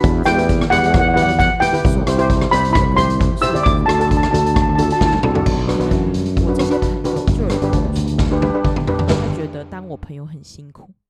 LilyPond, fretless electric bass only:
\new Staff \with { instrumentName = "Fretless electric bass" } { \clef bass \time 4/4 \key g \major \tempo 4 = 132 e,8 e,4 e,2 r8 | c,8 c,4 c,2 r8 | d,8 d,4 d,4. d,8 c,8 | b,,8. b,,16 fis,2 r4 |
g,,8. g,,16 d,2 r4 | g,,8 r2. r8 | }